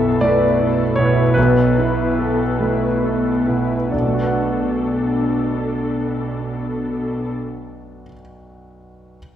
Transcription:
Already playing: grand piano B1 E4 A4 E5, cello section B2, viola section B3 A4
0.21 grand piano A3 D5, viola section E4 B4
0.59 viola section B3 A4, grand piano E4
0.96 grand piano B2 C#5
1.00 viola section E4 B4
1.34 grand piano B1 B4
1.40 viola section B3 A4
1.78 grand piano E4, viola section E4 B4
2.18 viola section B3 A4, grand piano A4
2.60 grand piano A3, viola section E4 B4
3.03 viola section B3 A4, grand piano E4
3.47 grand piano B2, viola section E4 B4
3.92 grand piano B1 D5, cello section B2, viola section D4 A4
4.00 grand piano B2
4.06 grand piano A3
4.14 grand piano F#4
4.21 grand piano B4
4.27 grand piano F#5

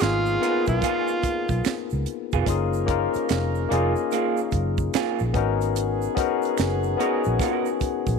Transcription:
Already playing: horn section F3 G#3 C#4 G#4, tine electric piano A#3 B3 D#4 F4 G#4
0.00 fingered electric bass G#1, tenor saxophone F4, finger snap, snare, closed hi-hat, shaker
0.26 shaker
0.39 tine electric piano B3 D#4 F4 A#4, clean electric guitar B3 F4, closed hi-hat
0.44 clean electric guitar G#4, tine electric piano A#4
0.51 tine electric piano B4
0.66 fingered electric bass B1, tenor saxophone F4, kick, shaker
0.82 clean electric guitar B3 F4 G#4, kick, closed hi-hat, shaker
1.08 shaker
1.23 muted fingered electric bass stroke, kick, closed hi-hat, shaker
1.49 fingered electric bass B1, kick, closed hi-hat, shaker
1.65 finger snap, snare, closed hi-hat, shaker
1.90 fingered electric bass C#2, shaker
2.06 closed hi-hat
2.32 fingered electric bass F1, clean electric guitar B3 F4 G#4, kick, shaker
2.45 fingered electric bass F#1, horn section F3 A#3 C#4 A#4, tine electric piano A#3 C#4 D#4 F4, kick, closed hi-hat, shaker
2.50 tine electric piano G#4
2.73 shaker
2.86 tine electric piano A#3 C#4 D#4 F4, kick, closed hi-hat
2.91 tine electric piano A#4
3.14 muted fingered electric bass stroke, closed hi-hat, shaker
3.29 fingered electric bass F1, finger snap, snare, closed hi-hat, shaker
3.55 shaker
3.69 fingered electric bass F1, tine electric piano A#3 C#4 D#4 F4, clean electric guitar A#3 F4 G#4, closed hi-hat
3.73 tine electric piano G#4
3.96 shaker
4.11 clean electric guitar A#3 F4 G#4, closed hi-hat, shaker
4.37 shaker
4.51 fingered electric bass F#1, kick, closed hi-hat, shaker
4.78 kick, shaker
4.94 clean electric guitar A#3 F4 G#4, finger snap, snare, closed hi-hat, shaker
5.19 fingered electric bass A#1, shaker
5.33 fingered electric bass G#1, horn section D#3 G#3 B3 G#4, tine electric piano B3 C#4 D#4 F#4, kick, closed hi-hat
5.38 tine electric piano A#4
5.61 closed hi-hat, shaker
5.76 closed hi-hat, shaker
6.02 shaker
6.15 tine electric piano B3 C#4 D#4 F#4, kick, closed hi-hat
6.20 tine electric piano A#4
6.42 closed hi-hat, shaker
6.58 fingered electric bass F#1, finger snap, snare, closed hi-hat, shaker
6.83 shaker
6.97 tine electric piano B3 C#4 D#4 F#4, clean electric guitar B3 F#4, closed hi-hat
7.01 tine electric piano G#4, clean electric guitar A#4
7.24 fingered electric bass A#1, shaker
7.39 clean electric guitar A#3 F4 A4, kick, closed hi-hat, shaker
7.52 clean electric guitar B3 F#4 A#4
7.65 shaker
7.80 muted fingered electric bass stroke, kick, closed hi-hat, shaker
8.07 fingered electric bass A#1, kick, closed hi-hat, shaker

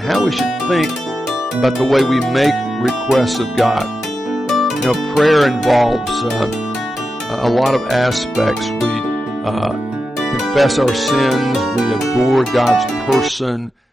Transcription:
Already playing: steel-string acoustic guitar F#2, bouzouki A4
0.13 steel-string acoustic guitar B3 D4 F#4, bouzouki G4
0.37 steel-string acoustic guitar B2, bouzouki F#4
0.60 steel-string acoustic guitar B3 D4 F#4, bouzouki G4
0.83 steel-string acoustic guitar E3, bouzouki A4
0.89 bouzouki G4
0.96 bouzouki A4
1.06 steel-string acoustic guitar E4 F#4 G4
1.27 steel-string acoustic guitar E4 F#4 G4, bouzouki D5
1.51 steel-string acoustic guitar B2, bouzouki B4
1.74 steel-string acoustic guitar E4 F#4 G4, bouzouki A4
1.99 steel-string acoustic guitar E3, bouzouki G4
2.20 steel-string acoustic guitar E4 F#4 G4, bouzouki F#4
2.42 steel-string acoustic guitar A2, bouzouki F#4
2.65 steel-string acoustic guitar A3 C#4 E4
2.87 steel-string acoustic guitar A3 C#4 E4, bouzouki G4
3.11 steel-string acoustic guitar E2, bouzouki A4
3.34 steel-string acoustic guitar A3 C#4 E4, bouzouki G4
3.57 steel-string acoustic guitar A2, bouzouki F#4
3.79 steel-string acoustic guitar A3 C#4 E4, bouzouki G4
4.03 steel-string acoustic guitar G2, bouzouki A4
4.25 steel-string acoustic guitar G3 B3 D4
4.48 steel-string acoustic guitar G3 B3 D4, bouzouki D5
4.70 steel-string acoustic guitar D3, bouzouki B4
4.76 bouzouki A4
4.82 bouzouki B4
4.93 steel-string acoustic guitar G3 B3 D4, bouzouki A4
5.16 steel-string acoustic guitar G2, bouzouki G4
5.39 steel-string acoustic guitar G3 B3 D4, bouzouki F#4
5.61 steel-string acoustic guitar D3, bouzouki F#4
5.85 steel-string acoustic guitar A3 D4 F#4
6.07 steel-string acoustic guitar A3 D4 F#4, bouzouki G4
6.30 steel-string acoustic guitar A2, bouzouki A4
6.52 steel-string acoustic guitar A3 D4 F#4, bouzouki G4
6.75 steel-string acoustic guitar D3, bouzouki F#4
6.97 steel-string acoustic guitar A3 D4 F#4, bouzouki G4
7.20 steel-string acoustic guitar A2, bouzouki A4
7.44 steel-string acoustic guitar A3 C#4 E4
7.65 steel-string acoustic guitar A3 C#4 E4, bouzouki D5
7.89 steel-string acoustic guitar E2, bouzouki B4
8.11 steel-string acoustic guitar A3 C#4 E4, bouzouki A4
8.35 steel-string acoustic guitar A2, bouzouki G4
8.57 steel-string acoustic guitar A3 C#4 E4, bouzouki A4
8.81 steel-string acoustic guitar D3, bouzouki D4
9.03 steel-string acoustic guitar A3 D4 F#4
9.26 steel-string acoustic guitar A3 D4 F#4
9.48 steel-string acoustic guitar A2
9.70 steel-string acoustic guitar A3 D4 F#4
9.92 steel-string acoustic guitar D3
10.17 steel-string acoustic guitar A3 D4 F#4, accordion B4, bouzouki D5
10.39 steel-string acoustic guitar G2, accordion G4, bouzouki B4
10.62 steel-string acoustic guitar A#3 D4 G4
10.86 steel-string acoustic guitar A#3 D4 G4, accordion A4, bouzouki C#5
11.08 steel-string acoustic guitar D3, accordion A#4, bouzouki D5
11.30 steel-string acoustic guitar A#3 D4 G4, accordion G4, bouzouki B4
11.52 steel-string acoustic guitar G2, accordion A#4, bouzouki C#5
11.75 steel-string acoustic guitar A#3 D4 G4, accordion G4, bouzouki B4
11.99 steel-string acoustic guitar D3, accordion F#4, bouzouki A4
12.20 steel-string acoustic guitar D4 E4 F#4
12.42 steel-string acoustic guitar D4 E4 F#4, accordion E4
12.46 bouzouki G4
12.67 steel-string acoustic guitar A2, accordion D4, bouzouki F#4
12.88 steel-string acoustic guitar D4 E4 F#4, accordion E4, bouzouki G4
13.11 steel-string acoustic guitar D3, accordion F#4, bouzouki A4

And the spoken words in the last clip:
how we should think about the way we make requests of God. You know, prayer involves uh, a lot of aspects. We uh, confess our sins. We adore God's person.